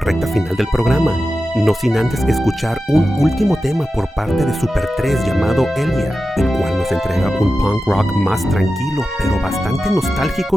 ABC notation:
X:1
M:4/4
L:1/16
Q:1/4=114
K:Em
V:1 name="Violin section"
b16 | g16 | e16 | g4 a2 b2 c'4 b4 |
^a8 ^c'8 |]
V:2 name="Bandoneon"
e2 f2 g2 e8 f2 | g6 f2 e2 ^d2 e3 z | [GB]3 [B^d]3 [ce]8 [df]2 | [ce]8 z8 |
z4 [^A^c]4 [cf]2 [^df]2 [c=f]4 |]
V:3 name="Grand piano" clef=bass
[E,,E,G,B,G]2 z4 [B,,,B,,E,G,B,G]2 [E,,E,G,B,G]2 z4 z/2 A,,,/2 ^A,,,/2 B,,,/2 | [C,,C,E,G,CG]2 z4 [G,,,G,,E,G,CG]2 [C,,C,E,G,CG]2 z6 | [E,,E,G,B,G]2 z4 [B,,,B,,E,G,B,G]2 [E,,E,G,B,G]2 z2 [B,,,B,,E,G,B,G]2 z2 | [C,,C,E,G,CG]2 z4 [G,,,G,,E,G,CG]2 [C,,C,E,G,CG]2 z2 [G,,,G,,E,G,CG]2 z/2 ^D,,/2 E,,/2 =F,,/2 |
[F,,^C,F,^A,F]2 z4 [^C,,C,F,A,F]2 [F,,C,F,A,F]2 z2 [C,,C,F,A,F]2 z2 |]
V:4 name="Double bass" clef=bass
E,,2 z4 B,,,2 E,,2 z4 ^A,,,2 | C,,2 z4 G,,,2 C,,2 z6 | E,,2 z4 B,,,2 E,,2 z2 B,,,2 z2 | C,,2 z4 G,,,2 C,,2 z2 G,,,2 z2 |
F,,,2 z4 ^C,,2 F,,,2 z2 C,,2 z2 |]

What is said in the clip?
recta final del programa, no sin antes escuchar un último tema por parte de Super 3 llamado Elia, el cual nos entrega un punk rock más tranquilo, pero bastante nostálgico